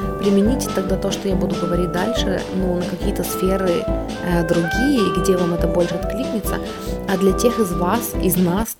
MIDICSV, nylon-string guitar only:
0, 0, Header, 1, 2, 480
1, 0, Start_track
1, 0, Key_signature, 1, "minor"
1, 0, Tempo, 427960
1, 502, Time_signature, 2, 2, 24, 8
1, 9681, End_track
2, 0, Start_track
2, 0, Title_t, "Nylon-string guitar"
2, 0, Program_c, 0, 24
2, 275, Note_on_c, 0, 55, 60
2, 283, Note_on_c, 0, 59, 65
2, 289, Note_on_c, 0, 62, 73
2, 389, Note_off_c, 0, 55, 0
2, 391, Note_off_c, 0, 59, 0
2, 396, Note_off_c, 0, 62, 0
2, 514, Note_on_c, 0, 55, 76
2, 515, Note_on_c, 0, 59, 69
2, 524, Note_on_c, 0, 62, 82
2, 689, Note_off_c, 0, 59, 0
2, 690, Note_off_c, 0, 55, 0
2, 695, Note_off_c, 0, 62, 0
2, 870, Note_on_c, 0, 55, 62
2, 875, Note_on_c, 0, 59, 55
2, 883, Note_on_c, 0, 62, 68
2, 1048, Note_off_c, 0, 55, 0
2, 1050, Note_off_c, 0, 59, 0
2, 1055, Note_off_c, 0, 62, 0
2, 1225, Note_on_c, 0, 55, 62
2, 1233, Note_on_c, 0, 59, 63
2, 1239, Note_on_c, 0, 64, 73
2, 1346, Note_off_c, 0, 55, 0
2, 1350, Note_off_c, 0, 59, 0
2, 1354, Note_off_c, 0, 64, 0
2, 1463, Note_on_c, 0, 55, 89
2, 1468, Note_on_c, 0, 59, 90
2, 1473, Note_on_c, 0, 62, 107
2, 1646, Note_off_c, 0, 55, 0
2, 1648, Note_off_c, 0, 59, 0
2, 1651, Note_off_c, 0, 62, 0
2, 1826, Note_on_c, 0, 55, 56
2, 1832, Note_on_c, 0, 62, 75
2, 1839, Note_on_c, 0, 59, 62
2, 2008, Note_off_c, 0, 55, 0
2, 2012, Note_off_c, 0, 59, 0
2, 2012, Note_off_c, 0, 62, 0
2, 2185, Note_on_c, 0, 55, 63
2, 2194, Note_on_c, 0, 59, 56
2, 2200, Note_on_c, 0, 62, 77
2, 2308, Note_off_c, 0, 55, 0
2, 2312, Note_off_c, 0, 59, 0
2, 2315, Note_off_c, 0, 62, 0
2, 2428, Note_on_c, 0, 55, 80
2, 2433, Note_on_c, 0, 59, 76
2, 2439, Note_on_c, 0, 62, 92
2, 2610, Note_off_c, 0, 55, 0
2, 2612, Note_off_c, 0, 59, 0
2, 2615, Note_off_c, 0, 62, 0
2, 2783, Note_on_c, 0, 55, 64
2, 2788, Note_on_c, 0, 62, 68
2, 2796, Note_on_c, 0, 59, 48
2, 2968, Note_off_c, 0, 55, 0
2, 2971, Note_off_c, 0, 62, 0
2, 2973, Note_off_c, 0, 59, 0
2, 3140, Note_on_c, 0, 55, 68
2, 3149, Note_on_c, 0, 59, 57
2, 3159, Note_on_c, 0, 62, 64
2, 3266, Note_off_c, 0, 55, 0
2, 3271, Note_off_c, 0, 59, 0
2, 3276, Note_off_c, 0, 62, 0
2, 3369, Note_on_c, 0, 57, 103
2, 3379, Note_on_c, 0, 60, 87
2, 3389, Note_on_c, 0, 64, 106
2, 3561, Note_off_c, 0, 57, 0
2, 3567, Note_off_c, 0, 60, 0
2, 3569, Note_off_c, 0, 64, 0
2, 3734, Note_on_c, 0, 57, 64
2, 3737, Note_on_c, 0, 60, 53
2, 3743, Note_on_c, 0, 64, 66
2, 3924, Note_off_c, 0, 57, 0
2, 3925, Note_off_c, 0, 60, 0
2, 3928, Note_off_c, 0, 64, 0
2, 4085, Note_on_c, 0, 57, 69
2, 4095, Note_on_c, 0, 60, 67
2, 4098, Note_on_c, 0, 64, 66
2, 4219, Note_off_c, 0, 57, 0
2, 4225, Note_off_c, 0, 60, 0
2, 4226, Note_off_c, 0, 64, 0
2, 4346, Note_on_c, 0, 57, 80
2, 4348, Note_on_c, 0, 60, 66
2, 4352, Note_on_c, 0, 64, 92
2, 4530, Note_off_c, 0, 57, 0
2, 4530, Note_off_c, 0, 60, 0
2, 4533, Note_off_c, 0, 64, 0
2, 4692, Note_on_c, 0, 57, 62
2, 4697, Note_on_c, 0, 60, 56
2, 4707, Note_on_c, 0, 64, 70
2, 4883, Note_off_c, 0, 57, 0
2, 4885, Note_off_c, 0, 60, 0
2, 4890, Note_off_c, 0, 64, 0
2, 5074, Note_on_c, 0, 57, 59
2, 5083, Note_on_c, 0, 60, 59
2, 5085, Note_on_c, 0, 62, 63
2, 5193, Note_off_c, 0, 57, 0
2, 5198, Note_off_c, 0, 62, 0
2, 5199, Note_off_c, 0, 60, 0
2, 5303, Note_on_c, 0, 55, 67
2, 5305, Note_on_c, 0, 59, 73
2, 5322, Note_on_c, 0, 64, 82
2, 5488, Note_off_c, 0, 55, 0
2, 5488, Note_off_c, 0, 59, 0
2, 5497, Note_off_c, 0, 64, 0
2, 5668, Note_on_c, 0, 55, 65
2, 5679, Note_on_c, 0, 59, 63
2, 5679, Note_on_c, 0, 64, 61
2, 5850, Note_off_c, 0, 55, 0
2, 5854, Note_off_c, 0, 64, 0
2, 5856, Note_off_c, 0, 59, 0
2, 6030, Note_on_c, 0, 55, 62
2, 6037, Note_on_c, 0, 59, 58
2, 6042, Note_on_c, 0, 64, 63
2, 6152, Note_off_c, 0, 55, 0
2, 6154, Note_off_c, 0, 59, 0
2, 6154, Note_off_c, 0, 64, 0
2, 6253, Note_on_c, 0, 55, 74
2, 6261, Note_on_c, 0, 59, 80
2, 6277, Note_on_c, 0, 64, 78
2, 6442, Note_off_c, 0, 55, 0
2, 6445, Note_off_c, 0, 59, 0
2, 6454, Note_off_c, 0, 64, 0
2, 6631, Note_on_c, 0, 55, 52
2, 6638, Note_on_c, 0, 59, 56
2, 6647, Note_on_c, 0, 66, 77
2, 6810, Note_off_c, 0, 55, 0
2, 6815, Note_off_c, 0, 59, 0
2, 6817, Note_off_c, 0, 66, 0
2, 6991, Note_on_c, 0, 55, 64
2, 6996, Note_on_c, 0, 59, 57
2, 7001, Note_on_c, 0, 64, 73
2, 7110, Note_off_c, 0, 55, 0
2, 7112, Note_off_c, 0, 59, 0
2, 7115, Note_off_c, 0, 64, 0
2, 7220, Note_on_c, 0, 55, 68
2, 7232, Note_on_c, 0, 59, 66
2, 7234, Note_on_c, 0, 64, 78
2, 7404, Note_off_c, 0, 55, 0
2, 7410, Note_off_c, 0, 64, 0
2, 7411, Note_off_c, 0, 59, 0
2, 7580, Note_on_c, 0, 59, 59
2, 7586, Note_on_c, 0, 55, 61
2, 7593, Note_on_c, 0, 64, 59
2, 7764, Note_off_c, 0, 59, 0
2, 7766, Note_off_c, 0, 55, 0
2, 7770, Note_off_c, 0, 64, 0
2, 7949, Note_on_c, 0, 55, 57
2, 7950, Note_on_c, 0, 59, 54
2, 7956, Note_on_c, 0, 66, 59
2, 8068, Note_off_c, 0, 55, 0
2, 8068, Note_off_c, 0, 59, 0
2, 8071, Note_off_c, 0, 66, 0
2, 8177, Note_on_c, 0, 55, 72
2, 8182, Note_on_c, 0, 59, 63
2, 8192, Note_on_c, 0, 64, 84
2, 8361, Note_off_c, 0, 55, 0
2, 8363, Note_off_c, 0, 59, 0
2, 8369, Note_off_c, 0, 64, 0
2, 8533, Note_on_c, 0, 55, 64
2, 8541, Note_on_c, 0, 59, 58
2, 8544, Note_on_c, 0, 64, 67
2, 8718, Note_off_c, 0, 55, 0
2, 8722, Note_off_c, 0, 64, 0
2, 8723, Note_off_c, 0, 59, 0
2, 8881, Note_on_c, 0, 55, 76
2, 8894, Note_on_c, 0, 59, 61
2, 8897, Note_on_c, 0, 64, 82
2, 9012, Note_off_c, 0, 55, 0
2, 9018, Note_off_c, 0, 64, 0
2, 9019, Note_off_c, 0, 59, 0
2, 9116, Note_on_c, 0, 55, 90
2, 9127, Note_on_c, 0, 60, 85
2, 9131, Note_on_c, 0, 64, 100
2, 9308, Note_off_c, 0, 55, 0
2, 9314, Note_off_c, 0, 60, 0
2, 9314, Note_off_c, 0, 64, 0
2, 9488, Note_on_c, 0, 55, 76
2, 9495, Note_on_c, 0, 60, 63
2, 9500, Note_on_c, 0, 62, 81
2, 9673, Note_off_c, 0, 55, 0
2, 9677, Note_off_c, 0, 60, 0
2, 9679, Note_off_c, 0, 62, 0
2, 9681, End_track
0, 0, End_of_file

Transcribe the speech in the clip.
примените тогда то, что я буду говорить дальше, ну, на какие-то сферы э, другие, где вам это больше откликнется. А для тех из вас, из нас,